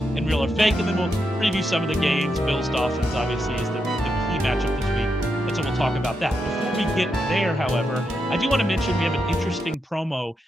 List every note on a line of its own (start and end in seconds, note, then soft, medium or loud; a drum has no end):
0.00 0.28 C2 medium
0.00 0.17 C3 medium
0.00 0.66 A3 medium
0.00 0.17 A#3 medium
0.00 0.66 A#3 soft
0.00 0.67 D4 medium
0.00 0.18 E4 medium
0.00 0.67 E4 medium
0.00 0.18 A4 medium
0.29 0.69 D2 loud
0.29 0.58 C3 medium
0.29 0.59 A#3 medium
0.29 0.59 E4 medium
0.29 0.59 A4 medium
0.29 floor tom medium
0.29 hi-hat pedal medium
0.43 floor tom medium
0.57 0.70 A#2 loud
0.57 0.70 E3 medium
0.57 0.69 A3 medium
0.57 0.70 G4 medium
0.57 0.70 D5 medium
0.57 0.70 E5 loud
0.57 0.70 A5 loud
0.57 snare loud
0.70 1.10 F2 loud
0.70 0.99 F3 soft
0.70 2.33 G3 medium
0.70 1.07 A3 medium
0.70 0.99 A3 soft
0.70 2.33 A3 medium
0.70 1.07 C4 medium
0.70 2.33 C4 medium
0.70 1.08 C4 medium
0.70 1.00 E4 soft
0.70 1.07 F4 medium
0.70 3.14 G4 medium
0.70 1.08 G4 medium
0.70 1.00 G4 soft
0.70 1.08 A4 medium
0.70 1.08 F5 loud
0.70 kick medium
0.70 crash medium
1.08 1.39 F3 medium
1.08 1.40 A3 medium
1.08 1.40 E4 medium
1.08 1.12 D5 medium
1.08 kick soft
1.12 1.51 G2 medium
1.12 1.50 A3 medium
1.12 1.50 C4 medium
1.12 1.52 C4 medium
1.12 1.50 E4 medium
1.12 1.40 G4 medium
1.12 1.53 G4 medium
1.12 1.52 A4 medium
1.12 1.52 E5 medium
1.12 hi-hat pedal medium
1.12 ride medium
1.51 1.93 A2 medium
1.51 1.81 F3 soft
1.51 1.90 A3 medium
1.51 1.81 A3 medium
1.51 1.90 C4 medium
1.51 1.91 C4 medium
1.51 1.90 E4 medium
1.51 1.82 E4 soft
1.51 1.91 G4 medium
1.51 1.91 A4 loud
1.51 1.91 E5 loud
1.51 kick soft
1.51 ride medium
1.55 1.82 G4 medium
1.92 2.33 F2 loud
1.92 2.31 E3 medium
1.92 2.21 F3 medium
1.92 2.31 A3 medium
1.92 2.22 A3 medium
1.92 2.32 C4 medium
1.92 2.31 D4 medium
1.92 2.22 E4 medium
1.92 2.22 G4 medium
1.92 2.33 G4 medium
1.92 kick soft
1.92 hi-hat pedal soft
1.92 ride medium
1.96 2.33 A4 medium
1.96 2.33 D5 loud
2.21 ride medium
2.34 2.75 C2 loud
2.34 2.63 C3 soft
2.34 3.97 D#3 medium
2.34 2.98 G3 loud
2.34 2.99 A#3 medium
2.34 2.63 A#3 soft
2.34 3.16 A#3 medium
2.34 2.99 C4 loud
2.34 3.16 C4 medium
2.34 2.98 D#4 loud
2.34 2.63 D#4 soft
2.34 2.63 G4 medium
2.34 2.99 G4 medium
2.34 2.99 A#4 medium
2.34 2.99 D#5 loud
2.34 kick soft
2.34 ride medium
2.75 3.15 D#2 loud
2.75 3.04 C3 medium
2.75 3.04 A#3 medium
2.75 3.04 D#4 medium
2.75 3.05 G4 medium
2.75 kick soft
2.75 hi-hat pedal medium
2.75 ride medium
3.01 3.84 A3 loud
3.01 3.84 D#4 loud
3.01 3.84 D#4 medium
3.01 3.84 F#4 loud
3.01 3.84 A4 loud
3.01 3.85 B4 loud
3.01 3.83 F#5 loud
3.01 kick loud
3.01 crash loud
3.14 3.30 B1 medium
3.14 3.44 B2 soft
3.14 3.45 F3 medium
3.14 3.45 A3 soft
3.14 3.98 A3 medium
3.14 3.98 B3 medium
3.14 3.45 D#4 medium
3.30 3.43 A1 medium
3.43 3.56 F#1 medium
3.57 3.97 A1 medium
3.57 3.86 B2 medium
3.57 3.86 F3 medium
3.57 3.86 A3 medium
3.57 3.87 D#4 medium
3.57 kick soft
3.57 hi-hat pedal medium
3.57 ride medium
3.82 3.96 D#3 loud
3.82 3.96 F#3 loud
3.82 3.97 B3 loud
3.82 3.98 A4 medium
3.82 3.97 D#5 loud
3.82 3.98 F#5 loud
3.82 3.98 B5 loud
3.82 ride medium
3.95 4.13 A#1 loud
3.95 4.27 A#2 soft
3.95 4.38 D3 loud
3.95 6.42 D3 medium
3.95 4.38 F3 loud
3.95 5.60 G3 medium
3.95 4.38 A3 loud
3.95 5.60 D4 medium
3.95 4.40 G4 loud
3.95 4.37 D5 loud
3.95 4.39 F5 loud
3.95 4.39 A5 loud
3.95 kick soft
3.95 ride medium
4.00 4.28 G3 soft
4.00 4.28 D4 medium
4.00 4.29 F4 medium
4.13 4.26 G1 medium
4.26 4.39 F1 medium
4.37 4.80 G1 loud
4.37 4.69 A#2 medium
4.37 4.76 G3 medium
4.37 4.76 D4 medium
4.37 4.79 F4 medium
4.37 4.76 G4 medium
4.37 4.79 A#4 medium
4.37 4.79 D5 medium
4.37 4.79 G5 loud
4.37 kick soft
4.37 hi-hat pedal medium
4.37 ride medium
4.42 4.69 G3 medium
4.42 4.70 D4 medium
4.42 4.70 F4 medium
4.67 ride medium
4.77 5.17 G3 medium
4.77 5.17 D4 medium
4.77 5.19 F4 loud
4.77 5.17 G4 medium
4.77 5.19 A#4 loud
4.77 5.19 D5 loud
4.77 5.19 G5 loud
4.81 5.21 G1 medium
4.81 5.10 A#2 soft
4.81 5.10 G3 soft
4.81 5.11 D4 medium
4.81 5.11 F4 medium
4.81 kick soft
4.81 ride medium
5.18 5.62 A1 loud
5.18 5.61 G3 medium
5.18 5.58 D4 medium
5.18 5.61 D4 medium
5.18 5.61 F4 medium
5.18 5.62 G4 medium
5.18 5.62 A#4 medium
5.18 5.62 F5 loud
5.18 kick soft
5.22 5.51 A#2 medium
5.22 5.51 G3 medium
5.22 5.51 D4 medium
5.22 5.51 F4 medium
5.22 hi-hat pedal medium
5.22 ride medium
5.49 ride medium
5.59 5.91 B2 soft
5.59 5.97 A3 loud
5.59 5.91 A3 soft
5.59 6.44 B3 medium
5.59 5.97 D4 loud
5.59 5.99 D4 medium
5.59 5.97 F#4 medium
5.59 6.44 F#4 medium
5.59 5.99 F#5 loud
5.59 ride medium
5.63 6.03 B1 loud
5.63 6.44 A3 medium
5.63 5.92 D4 medium
5.63 5.92 F#4 medium
5.63 6.00 A4 loud
5.63 6.00 B4 medium
5.63 kick soft
6.04 6.29 D2 loud
6.04 6.32 B2 medium
6.04 6.33 A3 medium
6.04 6.33 D4 medium
6.04 6.33 F#4 medium
6.04 kick soft
6.04 hi-hat pedal soft
6.04 ride medium
6.28 7.08 B2 loud
6.28 7.08 D3 loud
6.28 7.07 G#3 medium
6.28 7.09 G#5 loud
6.28 muted upright bass stroke soft
6.28 kick medium
6.28 crash medium
6.32 7.10 E4 loud
6.32 7.10 B4 loud
6.32 7.10 D5 medium
6.44 6.85 E2 medium
6.44 7.25 D3 medium
6.44 6.73 E3 soft
6.44 8.74 E3 medium
6.44 7.26 B3 medium
6.44 6.74 B3 medium
6.44 6.74 D4 soft
6.44 8.74 E4 medium
6.44 6.74 G#4 medium
6.59 snare medium
6.73 snare loud
6.84 7.26 G#2 medium
6.84 7.14 E3 medium
6.84 7.14 B3 medium
6.84 7.14 D4 medium
6.84 7.15 G#4 medium
6.84 snare medium
6.84 hi-hat pedal medium
7.10 7.50 C#3 loud
7.10 7.50 E3 medium
7.10 7.50 A3 medium
7.10 7.51 E4 medium
7.10 7.51 C#5 medium
7.10 7.50 G#5 medium
7.10 7.51 A5 loud
7.10 kick medium
7.10 crash medium
7.26 7.67 A2 loud
7.26 8.74 C#3 medium
7.26 7.56 A3 soft
7.26 7.56 C#4 soft
7.26 7.57 E4 soft
7.26 7.57 G#4 medium
7.26 8.74 A4 medium
7.26 kick soft
7.64 8.08 B2 loud
7.64 8.08 C#3 medium
7.64 8.05 E3 medium
7.64 8.05 A3 medium
7.64 7.96 A3 medium
7.64 8.07 A4 medium
7.64 8.09 C#5 medium
7.64 7.69 G5 medium
7.68 7.97 C#4 medium
7.68 8.09 E4 medium
7.68 7.97 E4 medium
7.68 7.97 G#4 medium
7.68 8.07 G#5 loud
7.68 kick soft
7.68 hi-hat pedal medium
7.68 ride medium
7.96 snare soft
7.96 ride medium
8.06 8.34 A2 medium
8.06 8.72 E3 medium
8.06 8.72 A3 medium
8.06 8.37 A3 soft
8.06 8.71 B3 medium
8.06 8.38 C#4 soft
8.06 8.72 A4 medium
8.06 8.72 E5 loud
8.06 8.73 G#5 medium
8.06 8.73 B5 loud
8.06 kick soft
8.06 ride medium
8.10 8.38 E4 medium
8.10 8.39 G#4 soft
8.36 muted upright bass stroke soft
8.50 8.90 G#2 loud
8.50 8.79 A3 medium
8.50 8.79 C#4 medium
8.50 8.79 E4 medium
8.50 8.79 G#4 medium
8.50 kick soft
8.50 hi-hat pedal medium
8.50 ride medium
8.74 9.53 D3 loud
8.74 9.54 F3 loud
8.74 9.53 A#3 loud
8.74 9.55 G4 medium
8.74 9.54 D5 loud
8.74 9.54 F5 loud
8.74 9.55 A#5 loud
8.74 kick loud
8.74 crash medium
8.90 9.31 G2 loud
8.90 9.72 D3 medium
8.90 9.19 G3 soft
8.90 9.74 G3 medium
8.90 9.74 A#3 medium
8.90 9.19 D4 medium
8.90 9.19 F4 soft
8.90 9.72 F4 medium
8.90 9.20 A#4 medium
9.18 kick medium
9.31 9.57 F2 loud
9.31 9.60 G3 medium
9.31 9.60 D4 medium
9.31 9.60 F4 medium
9.31 9.61 A#4 medium
9.31 kick soft
9.31 hi-hat pedal medium
9.31 ride medium
9.58 muted upright bass stroke soft
9.58 ride medium
9.70 9.74 A3 medium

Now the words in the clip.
in real or fake, and then we'll preview some of the games. Bills Dolphins obviously is the the key matchup this week, and so we'll talk about that. Before we get there, however, I do want to mention we have an interesting promo